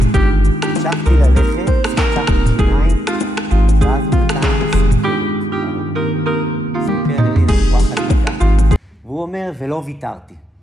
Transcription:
Already playing: D#3 G#3 G5
0.01 mid tom, shaker
0.14 G1 B3 D4 D#4 F4 G4, kick, low conga, shaker
0.45 shaker
0.62 B3 D4 D#4 F4 G4, finger snap, cross-stick, shaker
0.75 high bongo, shaker
0.92 finger snap, cross-stick
1.05 C2 C3 A#3 C4 D#4 G4 A#4, shaker
1.24 high bongo, shaker
1.36 A#3 C4 D#4 G4 A#4, kick, low conga, shaker
1.67 C5, kick, high bongo, low bongo, shaker
1.84 A#3 C4 D#4 G4, finger snap, cross-stick, shaker
1.97 A#4, finger snap, kick, cross-stick, clap, high bongo, shaker
2.16 low bongo
2.27 D#1 A#3 C4 D#4 G4, finger snap, kick, cross-stick, low conga, shaker
2.46 mid tom, shaker
2.59 F1 D#3 G#3 C4 D#4 G4 G#4 G5, kick, low conga, shaker
2.90 shaker
3.07 G#3 C4 D#4 F4 G4, finger snap, cross-stick, shaker
3.20 high bongo, shaker
3.37 finger snap, cross-stick
3.51 G#1 G#3 C4 D#4 F4 G4, shaker
3.69 high bongo, shaker
3.81 G#3 C4 D#4 G4 G#4, kick, low conga, shaker
4.12 F4, kick, high bongo, low bongo, shaker
4.29 G#3 C4 D#4 G4, finger snap, cross-stick, shaker
4.42 G#4, finger snap, kick, cross-stick, clap, high bongo, shaker
4.61 low bongo
4.73 F1 G#3 C4 D#4 G4, finger snap, cross-stick, low conga, shaker
4.91 mid tom, shaker
5.03 G2 B3 D4 D#4 F4 G4
5.52 G2 B3 D4 D#4 F4 G4
5.95 C3 A#3 C4 D#4 G4 A#4
6.26 A#3 C4 D#4 G4 A#4
6.74 A#3 C4 D#4 F4 G4
6.87 G4, high tom
7.05 mid tom
7.18 A#3 C4 D#4 G4, mid tom
7.36 floor tom
7.48 F1 D#3 G#3 C4 D#4 G4 G#4 G5, kick, crash, low conga, shaker
7.79 open hi-hat, low bongo, shaker
7.97 G#3 C4 D#4 F4 G4, finger snap, cross-stick, shaker
8.10 kick, high bongo, shaker
8.27 finger snap, cross-stick
8.40 G#1 G#3 C4 D#4 F4 G4, shaker
8.59 low bongo, shaker
8.71 G#3 C4 D#4 G4 G#4, kick, low conga, shaker

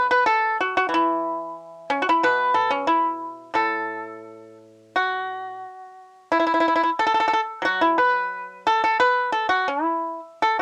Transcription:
Already playing: C#3
0.11 B4
0.26 A4
0.61 F#4
0.77 F#4
0.89 E3
0.94 E4
1.90 C#4
2.02 F#4
2.09 E4
2.23 B2 B4
2.54 A4
2.70 C#4
2.87 E4
3.54 A2 A4
4.96 F#4
6.32 E4
6.40 E4
6.47 E4
6.54 E4
6.60 E4
6.68 E4
6.76 E4
6.83 E4
6.99 A4
7.07 A4
7.14 A4
7.20 A4
7.28 A4
7.33 A4
7.62 F#3 F#4
7.81 E4
7.98 B4
8.67 A4
8.84 A4
9.00 B4
9.32 A4
9.49 F#4
9.68 E4
10.42 A4

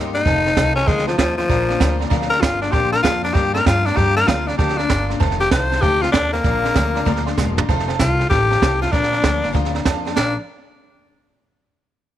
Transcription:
Already playing: G2 D#3 A#3 D#4 G4
0.14 A#3 D#4 G4 D#5 G5 A#5, snare
0.26 F1 F2 C3 D#3 A3 D#4 F4 C5 F5 A5, kick, snare
0.46 D#3 A3 D#4 F4 C5 F5 A5, snare
0.56 C2 D#3 A3 D#4 F4 C5 F5 A5, kick, snare, hi-hat pedal
0.75 D#3 A3 C#4 D#4 F4 C5 F5 A5, snare
0.86 D2 F2 C3 D#3 G#3 A3 D#4 F4 C5 F5 G5, kick, snare
0.98 snare
1.06 F3 A3 D#4 F4 C5 F5 A5, snare
1.10 D#3
1.18 D#2 D#3 F3 A3 D#4 F4 C5 F5, kick, snare, hi-hat pedal
1.37 D#3 F3 A3 D#4 F4 C5 F5 C6, snare
1.49 A#1 A#2 F3 A#3 D4 F4 D5 F5 A#5, kick, snare
1.69 A#3 D4 F4 D5 F5 A#5, snare
1.79 D2 F3 A#3 D4 F4 D5 F5 A#5, kick, snare, hi-hat pedal
1.99 A#3 D4 F4 D5 F5 A#5, snare
2.09 D2 A#2 F3 A#3 D4 F4 D5 F5 A#5, kick, snare
2.22 snare
2.30 D4 F4 A#4 D5 F5 G5, snare
2.34 A#3
2.41 G1 F3 A#3 D4 F4 F5 A#5, kick, snare, hi-hat pedal
2.61 A#3 D4 F4 D5 F5 A5, snare
2.71 A#1 A#2 F3 A#3 D4 F4 G4 D5 F5 C6, kick, snare
2.91 D4 F4 A#4 D5 F5 C6, snare
2.96 A#3
3.03 F2 F3 A#3 D4 F4 D5 F5 A5, kick, snare, hi-hat pedal
3.22 A#3 D4 F4 D5 F5 A#5, snare
3.33 G2 A#2 F3 A#3 D4 F4 G4 D5 F5 G5, kick, snare
3.53 A#3 D4 F4 A#4 D5 F5 A#5, snare
3.64 G2 F3 A#3 D4 F4 D5 F5 A#5, kick, snare, hi-hat pedal
3.84 D4 F4 D5 F5 A5, snare
3.89 A#3
3.94 G2 A#2 F3 A#3 G4 D5 F5 A#5, kick, snare
3.98 D4 F4
4.15 A#3 D4 F4 A#4 D5 F5 A#5, snare
4.27 D2 F3 A#3 D4 F4 D5 F5 A#5, kick, snare, hi-hat pedal
4.47 A#3 D4 F4 D5 F5 A#5, snare
4.58 D2 A#2 F3 A#3 D4 F4 G4 D5 F5 A5, kick, snare
4.69 snare
4.77 D4 F4 D5 F5 A#5, snare
4.82 A#3
4.89 G1 F3 A#3 D4 F4 D5 F5 A#5, kick, snare, hi-hat pedal
5.09 A#3 D4 F4 D5 F5 A#5, snare
5.20 F1 F2 C3 D#3 A3 D#4 F4 C5 F5 A5, kick, snare
5.31 snare
5.40 D#3 A3 D#4 F4 G4 C5 F5 G5, snare
5.51 C2 D#3 A3 D#4 F4 C5 F5 A5, kick, snare, hi-hat pedal
5.70 D#3 A3 D#4 F4 C5 F5 A5, snare
5.81 D2 F2 C3 D#3 A3 D#4 F4 G4 C5 F5 A5, kick, snare
6.01 D#3 A3 D#4 F4 C5 F5 C6, snare
6.12 D#2 D#3 A3 D4 C5 F5 A5, kick, snare, hi-hat pedal
6.32 D#3 A3 A#3 D#4 F4 C5 F5 G5, snare
6.44 A#1 A#2 F3 A#3 D4 F4 D5 F5 A#5, kick, snare
6.63 A#3 D4 F4 D5 F5 A#5, snare
6.74 D2 F3 A#3 D4 F4 D5 F5 A#5, kick, snare, hi-hat pedal
6.94 A#3 D4 F4 D5 F5 A#5, snare
7.05 D2 A#2 F3 A#3 D4 F4 D5 F5 A#5, kick, snare
7.16 snare
7.25 A#3 D4 F4 D5 F5 C6, snare
7.37 E1 F3 A#3 D4 F4 D5 F5 C6, kick, snare, hi-hat pedal
7.57 A#3 D4 F4 D5 F5 A#5, floor tom
7.69 F1 F2 C3 D#3 A3 D#4 F4 C5 F5 A5, kick, snare
7.79 snare
7.88 D#3 A3 D#4 F4 C5 F5 A5, snare
7.99 C2 D#3 A3 D#4 F4 C5 F5, kick, snare, hi-hat pedal
8.19 D#3 A3 D#4 F4 C5 F5 G5, snare
8.30 A1 F2 C3 D#3 A3 D#4 F4 G4 C5 F5 A5, kick, snare
8.50 D#3 A3 D#4 F4 C5 F5 A5, snare
8.61 C2 D#3 A3 D#4 F4 C5 F5 A5, kick, snare, hi-hat pedal
8.80 A3 D#4 F4 C5 F5 A5, snare
8.84 D#3
8.92 A#1 A#2 F3 A#3 D4 F4 D5 F5 A#5, kick, snare
9.03 snare
9.11 A#3 D4 F4 D5 F5 A#5, snare
9.22 D2 F3 A#3 D4 F4 F5 A#5, kick, snare, hi-hat pedal
9.42 G1 A#3 D4 F4 D5 F5 A#5, snare
9.52 D2 A#2 F3 A#3 D4 F4 D5 F5 A#5, kick, snare
9.65 snare
9.72 A#3 D4 F4 D5 F5 A#5, snare
9.84 F2 F3 A#3 D4 F4 D5 F5 A5, kick, snare, hi-hat pedal
10.05 A#3 D4 F4 D5 F5 A5, snare
10.16 A#1 A#2 F3 A#3 D4 F4 D5 F5 A#5, snare, splash

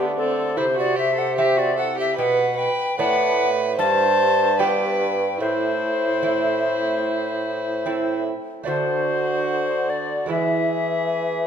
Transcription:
Already playing: D3 A3 B3 D4
0.17 C4 A4
0.56 C3 E4 C5
0.76 F#4 D5
0.96 G4 E5
1.16 A4 F#5
1.36 C4 E4 G4 E5
1.57 F#4 D5
1.76 A4 F#5
1.98 G4 E5
2.17 B2 B4 G5
2.23 F#5
2.57 B4 G5
2.98 A2 B3 D4 B4 F#5
3.78 G2 C5 A5
4.59 B3 D4 G4 B4 G5
5.40 A2 E4 C5
6.23 A3 C4 E4
7.86 A3 C4 E4
8.64 D3 A3 D4 F#4 C5
8.68 D3
9.90 D5
10.26 E3 G#3 B3 E4 E5
10.31 G#4

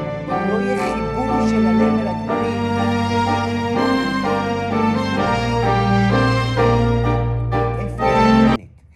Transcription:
Already playing: A1 D3 D4 D5
0.28 D3 F#3 G3 C4 D4 G4 D5 F#5 G5
0.78 A1 D3 F#3 A3 C4 D4 A4 D5 F#5 A5
1.28 D3 F#3 C4 D4 D5 F#5
1.78 D3 F#3 C4 D4 D5 F#5
2.27 G1 D3 G3 A#3 D4 A#4 D5 G5 A#5
2.76 D3 G3 A#3 D4 D5 G5
3.26 D3 G3 A#3 D4 D5 G5
3.75 G1 D3 G3 A#3 C4 D4 C5 D5 G5 C6
4.22 D3 G3 A#3 D4 A#4 D5 G5 A#5
4.68 D3 G3 A3 A#3 D4 A4 D5 G5 A5
4.92 C4 C5
4.96 C6
5.15 A#1 D3 G3 A#3 G4 A#4 D5 G5
5.19 A#5
5.62 D3 G3 A#3 G4 D5 G5
6.10 D3 G3 A#3 C4 G4 C5 D5 G5 C6
6.57 A#1 D3 G3 A#3 G4 A#4 D5 G5 A#5
7.04 D3 G3 A#3 G4 D5 G5
7.52 D3 G3 A#3 G4 D5 G5
7.98 C2 D#3 G3 A3 C4 G4 A4 D#5 G5 A5
8.24 C4
8.45 G3 C4 D#4 G4 D#5 G5

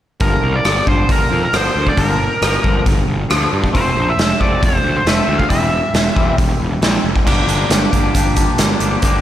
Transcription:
0.20 G1 G2 D3 F3 A#4, kick, open hi-hat
0.43 C2 G2 D3
0.56 D5
0.65 G1 G2 D3, cross-stick, open hi-hat
0.86 G1 G2 D3 F3 C5, kick
1.09 G1 G2 D3 A#4, kick, open hi-hat
1.30 F2 G2 D3
1.45 A#4
1.52 G1 G2 D3 F3 C5, cross-stick, open hi-hat
1.75 D2 G2 D3
1.87 D5, kick
1.97 G1 G2 D3 F3 A#4, kick, open hi-hat
2.19 G2 D3
2.41 G1 G2 D3, cross-stick, open hi-hat
2.63 G1 G2 D3 F3, kick
2.85 G1 G2 D3, kick, open hi-hat
3.07 G1 G2 D3
3.29 D2 G2 D3 F3, cross-stick, open hi-hat
3.51 G2 D3
3.64 kick
3.73 F1 F3 A3 C4 C5, kick, open hi-hat
3.96 A#1 F3 A3
4.10 E5
4.17 F1 F3 A3, snare, open hi-hat
4.39 F1 F3 A3 C4 D5, kick
4.62 F1 F3 A3 C5, kick, open hi-hat
4.83 D2 F3 A3
4.97 C5
5.05 F1 F3 A3 C4 E5, snare, open hi-hat
5.28 D2 F3 A3
5.39 F5, kick
5.50 E1 E3 G3 C4 E5, kick, open hi-hat
5.72 E3 G3
5.94 E1 E3 G3, snare, open hi-hat
6.15 E1 E3 G3 C4, kick
6.38 E1 E3 G3, kick, open hi-hat
6.60 E1 E3 G3
6.82 A#1 E3 G3 C4, snare, open hi-hat
7.04 F1 E3 G3
7.16 kick
7.25 G1 G2 D3 F3 A#3 D4 G4, kick, crash
7.48 G1, closed hi-hat
7.69 G1 G2 D3 F3 A#3 D4 G4, snare, closed hi-hat
7.92 G1 F3 A#3 D4 G4, kick, closed hi-hat
8.14 G1 F3 A#3 D4 G4, kick, closed hi-hat
8.36 F3 A#3 D4 G4, kick, closed hi-hat
8.58 G1, snare, closed hi-hat
8.80 G1 F3 A#3 D4 G4, closed hi-hat
9.02 G1 G2 D3 F3 A#3 D4 G4, kick, closed hi-hat

